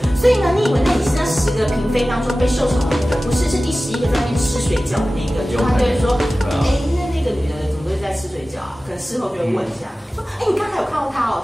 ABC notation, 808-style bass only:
X:1
M:4/4
L:1/16
Q:1/4=146
K:C#phr
V:1 name="808-style bass" clef=bass
C,,4- C,, C,2 C,,3 C,2 E, C,2 B,,, | D,,,6- D,,, C,,,2 F,,, D,,2 D,,2 C,,,2 | C,,4 z3 C,,2 C, C,,2 B,,, C,,2 C, | F,,,4 C,,3/2 F,,,3/2 C,,2 F,, F,,,2 F,,, F,,3 |
C,,16 | z16 |]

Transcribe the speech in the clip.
所以呢，你以为那你是那十个嫔妃当中被受宠的那个？不是，是第十一个在那边吃水饺的那个。就他就会说，哎，那那个女的怎么都是在吃水饺啊？可能事后就会问一下，说，哎，你刚才有看到她哦？